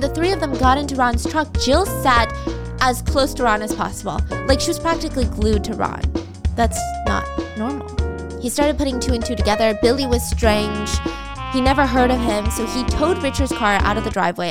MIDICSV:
0, 0, Header, 1, 6, 480
1, 0, Start_track
1, 0, Key_signature, -6, "minor"
1, 0, Tempo, 612245
1, 499, Time_signature, 4, 2, 24, 8
1, 11088, End_track
2, 0, Start_track
2, 0, Title_t, "Upright piano"
2, 0, Program_c, 0, 0
2, 22, Note_on_c, 0, 70, 65
2, 26, Note_on_c, 0, 65, 57
2, 249, Note_off_c, 0, 70, 0
2, 251, Note_off_c, 0, 65, 0
2, 255, Note_on_c, 0, 73, 69
2, 259, Note_on_c, 0, 68, 56
2, 400, Note_off_c, 0, 73, 0
2, 402, Note_off_c, 0, 68, 0
2, 404, Note_on_c, 0, 75, 61
2, 410, Note_on_c, 0, 70, 55
2, 493, Note_on_c, 0, 66, 53
2, 496, Note_on_c, 0, 56, 50
2, 498, Note_on_c, 0, 61, 48
2, 502, Note_on_c, 0, 65, 57
2, 635, Note_off_c, 0, 75, 0
2, 638, Note_off_c, 0, 70, 0
2, 1219, Note_on_c, 0, 70, 80
2, 1425, Note_off_c, 0, 66, 0
2, 1426, Note_off_c, 0, 56, 0
2, 1427, Note_off_c, 0, 61, 0
2, 1429, Note_off_c, 0, 65, 0
2, 1454, Note_on_c, 0, 58, 53
2, 1461, Note_on_c, 0, 61, 43
2, 1462, Note_on_c, 0, 72, 90
2, 1466, Note_off_c, 0, 70, 0
2, 1466, Note_on_c, 0, 64, 60
2, 1699, Note_on_c, 0, 73, 108
2, 1708, Note_off_c, 0, 72, 0
2, 1946, Note_off_c, 0, 73, 0
2, 1946, Note_on_c, 0, 70, 71
2, 2145, Note_off_c, 0, 58, 0
2, 2149, Note_off_c, 0, 61, 0
2, 2151, Note_off_c, 0, 64, 0
2, 2166, Note_off_c, 0, 70, 0
2, 2416, Note_on_c, 0, 56, 54
2, 2417, Note_on_c, 0, 59, 48
2, 2422, Note_on_c, 0, 63, 56
2, 2663, Note_on_c, 0, 71, 94
2, 3346, Note_off_c, 0, 56, 0
2, 3347, Note_off_c, 0, 59, 0
2, 3349, Note_off_c, 0, 63, 0
2, 3370, Note_on_c, 0, 54, 55
2, 3377, Note_on_c, 0, 56, 45
2, 3380, Note_on_c, 0, 62, 57
2, 3386, Note_on_c, 0, 73, 91
2, 3403, Note_off_c, 0, 71, 0
2, 3536, Note_on_c, 0, 74, 91
2, 3537, Note_off_c, 0, 73, 0
2, 4063, Note_off_c, 0, 54, 0
2, 4067, Note_off_c, 0, 56, 0
2, 4068, Note_off_c, 0, 62, 0
2, 4222, Note_off_c, 0, 74, 0
2, 4336, Note_on_c, 0, 66, 55
2, 4338, Note_on_c, 0, 56, 49
2, 4343, Note_on_c, 0, 61, 49
2, 4346, Note_on_c, 0, 65, 59
2, 5259, Note_on_c, 0, 76, 74
2, 5300, Note_off_c, 0, 76, 0
2, 5303, Note_on_c, 0, 77, 96
2, 5539, Note_on_c, 0, 73, 121
2, 5548, Note_off_c, 0, 77, 0
2, 6013, Note_on_c, 0, 68, 90
2, 6034, Note_off_c, 0, 73, 0
2, 6226, Note_off_c, 0, 66, 0
2, 6228, Note_off_c, 0, 56, 0
2, 6230, Note_off_c, 0, 61, 0
2, 6231, Note_off_c, 0, 65, 0
2, 6251, Note_on_c, 0, 70, 88
2, 6259, Note_on_c, 0, 54, 57
2, 6261, Note_on_c, 0, 56, 50
2, 6262, Note_on_c, 0, 61, 50
2, 6263, Note_off_c, 0, 68, 0
2, 6266, Note_on_c, 0, 65, 61
2, 6486, Note_off_c, 0, 70, 0
2, 6498, Note_on_c, 0, 70, 73
2, 6552, Note_off_c, 0, 70, 0
2, 6601, Note_off_c, 0, 54, 0
2, 6602, Note_off_c, 0, 56, 0
2, 6603, Note_off_c, 0, 61, 0
2, 6605, Note_off_c, 0, 65, 0
2, 6984, Note_on_c, 0, 56, 50
2, 6985, Note_on_c, 0, 54, 53
2, 6989, Note_on_c, 0, 61, 44
2, 6991, Note_on_c, 0, 65, 54
2, 6998, Note_on_c, 0, 70, 78
2, 7198, Note_off_c, 0, 54, 0
2, 7198, Note_off_c, 0, 56, 0
2, 7201, Note_off_c, 0, 61, 0
2, 7202, Note_off_c, 0, 65, 0
2, 7231, Note_on_c, 0, 75, 83
2, 7235, Note_off_c, 0, 70, 0
2, 7365, Note_off_c, 0, 75, 0
2, 7378, Note_on_c, 0, 73, 79
2, 7466, Note_off_c, 0, 73, 0
2, 7467, Note_on_c, 0, 75, 113
2, 7856, Note_on_c, 0, 80, 89
2, 7865, Note_off_c, 0, 75, 0
2, 8076, Note_off_c, 0, 80, 0
2, 8181, Note_on_c, 0, 54, 63
2, 8184, Note_on_c, 0, 56, 61
2, 8187, Note_on_c, 0, 61, 60
2, 8193, Note_on_c, 0, 65, 72
2, 8540, Note_off_c, 0, 54, 0
2, 8542, Note_off_c, 0, 56, 0
2, 8543, Note_off_c, 0, 61, 0
2, 8546, Note_off_c, 0, 65, 0
2, 9375, Note_on_c, 0, 55, 76
2, 9381, Note_on_c, 0, 58, 64
2, 9384, Note_on_c, 0, 61, 67
2, 9388, Note_on_c, 0, 64, 82
2, 9563, Note_off_c, 0, 55, 0
2, 9566, Note_off_c, 0, 58, 0
2, 9568, Note_off_c, 0, 61, 0
2, 9570, Note_off_c, 0, 64, 0
2, 9853, Note_on_c, 0, 55, 58
2, 9856, Note_on_c, 0, 59, 51
2, 9858, Note_on_c, 0, 63, 51
2, 9864, Note_on_c, 0, 64, 53
2, 9916, Note_on_c, 0, 65, 66
2, 9926, Note_off_c, 0, 64, 0
2, 10083, Note_off_c, 0, 59, 0
2, 10085, Note_off_c, 0, 63, 0
2, 10089, Note_off_c, 0, 65, 0
2, 10090, Note_on_c, 0, 56, 70
2, 10094, Note_on_c, 0, 59, 60
2, 10097, Note_on_c, 0, 63, 63
2, 10100, Note_on_c, 0, 65, 73
2, 10216, Note_off_c, 0, 55, 0
2, 10281, Note_off_c, 0, 56, 0
2, 10283, Note_off_c, 0, 59, 0
2, 10284, Note_off_c, 0, 63, 0
2, 10286, Note_off_c, 0, 65, 0
2, 10816, Note_on_c, 0, 56, 67
2, 10821, Note_on_c, 0, 61, 63
2, 10826, Note_on_c, 0, 62, 64
2, 10828, Note_on_c, 0, 66, 71
2, 11004, Note_off_c, 0, 56, 0
2, 11006, Note_off_c, 0, 61, 0
2, 11009, Note_off_c, 0, 62, 0
2, 11010, Note_off_c, 0, 66, 0
2, 11088, End_track
3, 0, Start_track
3, 0, Title_t, "Trombone"
3, 0, Program_c, 1, 57
3, 8194, Note_on_c, 1, 61, 91
3, 8875, Note_off_c, 1, 61, 0
3, 8915, Note_on_c, 1, 60, 97
3, 9356, Note_off_c, 1, 60, 0
3, 9388, Note_on_c, 1, 58, 84
3, 9524, Note_off_c, 1, 58, 0
3, 9533, Note_on_c, 1, 57, 83
3, 9635, Note_on_c, 1, 55, 93
3, 9647, Note_off_c, 1, 57, 0
3, 10107, Note_off_c, 1, 55, 0
3, 10117, Note_on_c, 1, 58, 87
3, 10557, Note_off_c, 1, 58, 0
3, 10597, Note_on_c, 1, 58, 99
3, 10812, Note_off_c, 1, 58, 0
3, 10841, Note_on_c, 1, 59, 90
3, 11054, Note_off_c, 1, 59, 0
3, 11088, End_track
4, 0, Start_track
4, 0, Title_t, "Upright bass"
4, 0, Program_c, 2, 32
4, 10, Note_on_c, 2, 34, 101
4, 470, Note_off_c, 2, 34, 0
4, 495, Note_on_c, 2, 39, 94
4, 868, Note_off_c, 2, 39, 0
4, 971, Note_on_c, 2, 41, 76
4, 1452, Note_on_c, 2, 36, 96
4, 1464, Note_off_c, 2, 41, 0
4, 1912, Note_off_c, 2, 36, 0
4, 1932, Note_on_c, 2, 34, 92
4, 2392, Note_off_c, 2, 34, 0
4, 2413, Note_on_c, 2, 29, 99
4, 2787, Note_off_c, 2, 29, 0
4, 2893, Note_on_c, 2, 32, 79
4, 3352, Note_off_c, 2, 32, 0
4, 3378, Note_on_c, 2, 34, 97
4, 3835, Note_off_c, 2, 34, 0
4, 3858, Note_on_c, 2, 30, 99
4, 4315, Note_off_c, 2, 30, 0
4, 4336, Note_on_c, 2, 39, 104
4, 4708, Note_off_c, 2, 39, 0
4, 4817, Note_on_c, 2, 42, 70
4, 5046, Note_off_c, 2, 42, 0
4, 5054, Note_on_c, 2, 41, 90
4, 5296, Note_on_c, 2, 37, 92
4, 5307, Note_off_c, 2, 41, 0
4, 5753, Note_off_c, 2, 37, 0
4, 5776, Note_on_c, 2, 40, 106
4, 6234, Note_off_c, 2, 40, 0
4, 6260, Note_on_c, 2, 39, 95
4, 6630, Note_off_c, 2, 39, 0
4, 6739, Note_on_c, 2, 37, 86
4, 7195, Note_off_c, 2, 37, 0
4, 7217, Note_on_c, 2, 39, 92
4, 7674, Note_off_c, 2, 39, 0
4, 7697, Note_on_c, 2, 40, 99
4, 8154, Note_off_c, 2, 40, 0
4, 8178, Note_on_c, 2, 39, 103
4, 8654, Note_on_c, 2, 32, 80
4, 8666, Note_off_c, 2, 39, 0
4, 8884, Note_off_c, 2, 32, 0
4, 8895, Note_on_c, 2, 34, 83
4, 9125, Note_off_c, 2, 34, 0
4, 9142, Note_on_c, 2, 36, 97
4, 9597, Note_off_c, 2, 36, 0
4, 9617, Note_on_c, 2, 30, 91
4, 10074, Note_off_c, 2, 30, 0
4, 10100, Note_on_c, 2, 41, 105
4, 10574, Note_off_c, 2, 41, 0
4, 10574, Note_on_c, 2, 37, 78
4, 10805, Note_off_c, 2, 37, 0
4, 10816, Note_on_c, 2, 35, 96
4, 11045, Note_off_c, 2, 35, 0
4, 11062, Note_on_c, 2, 34, 96
4, 11088, Note_off_c, 2, 34, 0
4, 11088, End_track
5, 0, Start_track
5, 0, Title_t, "Muted upright bass strokes"
5, 2803, Note_on_c, 9, 29, 46
5, 2881, Note_off_c, 9, 29, 0
5, 6649, Note_on_c, 9, 29, 48
5, 6727, Note_off_c, 9, 29, 0
5, 11088, End_track
6, 0, Start_track
6, 0, Title_t, "Drums"
6, 174, Note_on_c, 9, 38, 66
6, 253, Note_off_c, 9, 38, 0
6, 415, Note_on_c, 9, 38, 83
6, 493, Note_off_c, 9, 38, 0
6, 494, Note_on_c, 9, 42, 77
6, 496, Note_on_c, 9, 36, 106
6, 573, Note_off_c, 9, 42, 0
6, 574, Note_off_c, 9, 36, 0
6, 649, Note_on_c, 9, 42, 53
6, 728, Note_off_c, 9, 42, 0
6, 742, Note_on_c, 9, 42, 69
6, 820, Note_off_c, 9, 42, 0
6, 872, Note_on_c, 9, 42, 46
6, 890, Note_on_c, 9, 36, 84
6, 950, Note_off_c, 9, 42, 0
6, 968, Note_off_c, 9, 36, 0
6, 981, Note_on_c, 9, 38, 116
6, 1060, Note_off_c, 9, 38, 0
6, 1131, Note_on_c, 9, 42, 45
6, 1209, Note_off_c, 9, 42, 0
6, 1213, Note_on_c, 9, 36, 92
6, 1213, Note_on_c, 9, 42, 68
6, 1291, Note_off_c, 9, 36, 0
6, 1291, Note_off_c, 9, 42, 0
6, 1360, Note_on_c, 9, 36, 83
6, 1361, Note_on_c, 9, 42, 43
6, 1438, Note_off_c, 9, 36, 0
6, 1439, Note_off_c, 9, 42, 0
6, 1452, Note_on_c, 9, 42, 94
6, 1531, Note_off_c, 9, 42, 0
6, 1592, Note_on_c, 9, 42, 50
6, 1671, Note_off_c, 9, 42, 0
6, 1685, Note_on_c, 9, 42, 65
6, 1698, Note_on_c, 9, 36, 80
6, 1764, Note_off_c, 9, 42, 0
6, 1776, Note_off_c, 9, 36, 0
6, 1836, Note_on_c, 9, 42, 46
6, 1914, Note_off_c, 9, 42, 0
6, 1936, Note_on_c, 9, 38, 106
6, 2014, Note_off_c, 9, 38, 0
6, 2077, Note_on_c, 9, 42, 50
6, 2156, Note_off_c, 9, 42, 0
6, 2181, Note_on_c, 9, 42, 73
6, 2259, Note_off_c, 9, 42, 0
6, 2325, Note_on_c, 9, 42, 55
6, 2403, Note_off_c, 9, 42, 0
6, 2407, Note_on_c, 9, 42, 79
6, 2414, Note_on_c, 9, 36, 106
6, 2486, Note_off_c, 9, 42, 0
6, 2492, Note_off_c, 9, 36, 0
6, 2563, Note_on_c, 9, 42, 50
6, 2642, Note_off_c, 9, 42, 0
6, 2657, Note_on_c, 9, 42, 68
6, 2736, Note_off_c, 9, 42, 0
6, 2792, Note_on_c, 9, 42, 46
6, 2871, Note_off_c, 9, 42, 0
6, 2902, Note_on_c, 9, 38, 121
6, 2981, Note_off_c, 9, 38, 0
6, 3052, Note_on_c, 9, 42, 50
6, 3130, Note_off_c, 9, 42, 0
6, 3133, Note_on_c, 9, 42, 69
6, 3211, Note_off_c, 9, 42, 0
6, 3281, Note_on_c, 9, 36, 85
6, 3283, Note_on_c, 9, 42, 44
6, 3360, Note_off_c, 9, 36, 0
6, 3361, Note_off_c, 9, 42, 0
6, 3377, Note_on_c, 9, 42, 94
6, 3455, Note_off_c, 9, 42, 0
6, 3513, Note_on_c, 9, 42, 52
6, 3525, Note_on_c, 9, 36, 96
6, 3592, Note_off_c, 9, 42, 0
6, 3603, Note_off_c, 9, 36, 0
6, 3611, Note_on_c, 9, 42, 69
6, 3689, Note_off_c, 9, 42, 0
6, 3761, Note_on_c, 9, 42, 54
6, 3840, Note_off_c, 9, 42, 0
6, 3859, Note_on_c, 9, 38, 111
6, 3938, Note_off_c, 9, 38, 0
6, 4002, Note_on_c, 9, 42, 53
6, 4080, Note_off_c, 9, 42, 0
6, 4094, Note_on_c, 9, 36, 90
6, 4108, Note_on_c, 9, 42, 71
6, 4173, Note_off_c, 9, 36, 0
6, 4186, Note_off_c, 9, 42, 0
6, 4247, Note_on_c, 9, 36, 91
6, 4250, Note_on_c, 9, 42, 49
6, 4325, Note_off_c, 9, 36, 0
6, 4328, Note_off_c, 9, 42, 0
6, 4333, Note_on_c, 9, 42, 81
6, 4336, Note_on_c, 9, 36, 111
6, 4411, Note_off_c, 9, 42, 0
6, 4415, Note_off_c, 9, 36, 0
6, 4488, Note_on_c, 9, 42, 53
6, 4567, Note_off_c, 9, 42, 0
6, 4583, Note_on_c, 9, 42, 68
6, 4662, Note_off_c, 9, 42, 0
6, 4716, Note_on_c, 9, 42, 47
6, 4732, Note_on_c, 9, 36, 90
6, 4794, Note_off_c, 9, 42, 0
6, 4810, Note_off_c, 9, 36, 0
6, 4823, Note_on_c, 9, 38, 121
6, 4902, Note_off_c, 9, 38, 0
6, 4972, Note_on_c, 9, 42, 47
6, 5050, Note_off_c, 9, 42, 0
6, 5054, Note_on_c, 9, 42, 68
6, 5055, Note_on_c, 9, 36, 94
6, 5133, Note_off_c, 9, 36, 0
6, 5133, Note_off_c, 9, 42, 0
6, 5203, Note_on_c, 9, 36, 87
6, 5204, Note_on_c, 9, 42, 45
6, 5281, Note_off_c, 9, 36, 0
6, 5282, Note_off_c, 9, 42, 0
6, 5295, Note_on_c, 9, 42, 99
6, 5374, Note_off_c, 9, 42, 0
6, 5439, Note_on_c, 9, 42, 54
6, 5517, Note_off_c, 9, 42, 0
6, 5536, Note_on_c, 9, 42, 70
6, 5543, Note_on_c, 9, 36, 83
6, 5614, Note_off_c, 9, 42, 0
6, 5622, Note_off_c, 9, 36, 0
6, 5685, Note_on_c, 9, 42, 54
6, 5764, Note_off_c, 9, 42, 0
6, 5787, Note_on_c, 9, 38, 108
6, 5865, Note_off_c, 9, 38, 0
6, 5930, Note_on_c, 9, 42, 50
6, 6009, Note_off_c, 9, 42, 0
6, 6034, Note_on_c, 9, 42, 74
6, 6113, Note_off_c, 9, 42, 0
6, 6178, Note_on_c, 9, 42, 52
6, 6257, Note_off_c, 9, 42, 0
6, 6260, Note_on_c, 9, 36, 119
6, 6261, Note_on_c, 9, 42, 82
6, 6339, Note_off_c, 9, 36, 0
6, 6340, Note_off_c, 9, 42, 0
6, 6415, Note_on_c, 9, 42, 56
6, 6493, Note_off_c, 9, 42, 0
6, 6508, Note_on_c, 9, 42, 68
6, 6586, Note_off_c, 9, 42, 0
6, 6639, Note_on_c, 9, 42, 46
6, 6717, Note_off_c, 9, 42, 0
6, 6751, Note_on_c, 9, 38, 127
6, 6829, Note_off_c, 9, 38, 0
6, 6897, Note_on_c, 9, 42, 51
6, 6976, Note_off_c, 9, 42, 0
6, 6979, Note_on_c, 9, 42, 75
6, 7058, Note_off_c, 9, 42, 0
6, 7125, Note_on_c, 9, 36, 92
6, 7128, Note_on_c, 9, 42, 42
6, 7204, Note_off_c, 9, 36, 0
6, 7207, Note_off_c, 9, 42, 0
6, 7222, Note_on_c, 9, 42, 100
6, 7300, Note_off_c, 9, 42, 0
6, 7358, Note_on_c, 9, 42, 56
6, 7369, Note_on_c, 9, 36, 94
6, 7437, Note_off_c, 9, 42, 0
6, 7447, Note_off_c, 9, 36, 0
6, 7454, Note_on_c, 9, 42, 74
6, 7532, Note_off_c, 9, 42, 0
6, 7604, Note_on_c, 9, 42, 55
6, 7683, Note_off_c, 9, 42, 0
6, 7706, Note_on_c, 9, 38, 110
6, 7785, Note_off_c, 9, 38, 0
6, 7850, Note_on_c, 9, 42, 50
6, 7928, Note_off_c, 9, 42, 0
6, 7938, Note_on_c, 9, 36, 98
6, 7953, Note_on_c, 9, 42, 75
6, 8017, Note_off_c, 9, 36, 0
6, 8031, Note_off_c, 9, 42, 0
6, 8091, Note_on_c, 9, 36, 85
6, 8096, Note_on_c, 9, 42, 55
6, 8169, Note_off_c, 9, 36, 0
6, 8174, Note_off_c, 9, 42, 0
6, 8176, Note_on_c, 9, 42, 79
6, 8179, Note_on_c, 9, 36, 106
6, 8255, Note_off_c, 9, 42, 0
6, 8258, Note_off_c, 9, 36, 0
6, 8332, Note_on_c, 9, 42, 54
6, 8411, Note_off_c, 9, 42, 0
6, 8425, Note_on_c, 9, 42, 67
6, 8504, Note_off_c, 9, 42, 0
6, 8557, Note_on_c, 9, 42, 47
6, 8574, Note_on_c, 9, 36, 84
6, 8636, Note_off_c, 9, 42, 0
6, 8653, Note_off_c, 9, 36, 0
6, 8668, Note_on_c, 9, 38, 116
6, 8747, Note_off_c, 9, 38, 0
6, 8818, Note_on_c, 9, 42, 49
6, 8896, Note_off_c, 9, 42, 0
6, 8899, Note_on_c, 9, 42, 67
6, 8978, Note_off_c, 9, 42, 0
6, 9050, Note_on_c, 9, 42, 44
6, 9129, Note_off_c, 9, 42, 0
6, 9140, Note_on_c, 9, 42, 89
6, 9142, Note_on_c, 9, 36, 88
6, 9219, Note_off_c, 9, 42, 0
6, 9221, Note_off_c, 9, 36, 0
6, 9282, Note_on_c, 9, 42, 55
6, 9361, Note_off_c, 9, 42, 0
6, 9377, Note_on_c, 9, 42, 59
6, 9455, Note_off_c, 9, 42, 0
6, 9527, Note_on_c, 9, 42, 45
6, 9606, Note_off_c, 9, 42, 0
6, 9626, Note_on_c, 9, 38, 101
6, 9704, Note_off_c, 9, 38, 0
6, 9764, Note_on_c, 9, 36, 87
6, 9768, Note_on_c, 9, 42, 46
6, 9843, Note_off_c, 9, 36, 0
6, 9846, Note_off_c, 9, 42, 0
6, 9873, Note_on_c, 9, 42, 67
6, 9951, Note_off_c, 9, 42, 0
6, 10016, Note_on_c, 9, 42, 48
6, 10095, Note_off_c, 9, 42, 0
6, 10099, Note_on_c, 9, 42, 74
6, 10100, Note_on_c, 9, 36, 106
6, 10178, Note_off_c, 9, 36, 0
6, 10178, Note_off_c, 9, 42, 0
6, 10255, Note_on_c, 9, 42, 51
6, 10334, Note_off_c, 9, 42, 0
6, 10350, Note_on_c, 9, 42, 68
6, 10428, Note_off_c, 9, 42, 0
6, 10479, Note_on_c, 9, 42, 44
6, 10495, Note_on_c, 9, 36, 86
6, 10558, Note_off_c, 9, 42, 0
6, 10574, Note_off_c, 9, 36, 0
6, 10590, Note_on_c, 9, 38, 125
6, 10668, Note_off_c, 9, 38, 0
6, 10738, Note_on_c, 9, 42, 47
6, 10816, Note_off_c, 9, 42, 0
6, 10818, Note_on_c, 9, 36, 93
6, 10819, Note_on_c, 9, 42, 70
6, 10896, Note_off_c, 9, 36, 0
6, 10897, Note_off_c, 9, 42, 0
6, 10971, Note_on_c, 9, 42, 43
6, 11050, Note_off_c, 9, 42, 0
6, 11061, Note_on_c, 9, 42, 95
6, 11063, Note_on_c, 9, 36, 89
6, 11088, Note_off_c, 9, 36, 0
6, 11088, Note_off_c, 9, 42, 0
6, 11088, End_track
0, 0, End_of_file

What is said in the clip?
the three of them got into Ron's truck, Jill sat as close to Ron as possible, like she was practically glued to Ron. That's not normal. He started putting two and two together. Billy was strange. He never heard of him, so he towed Richard's car out of the driveway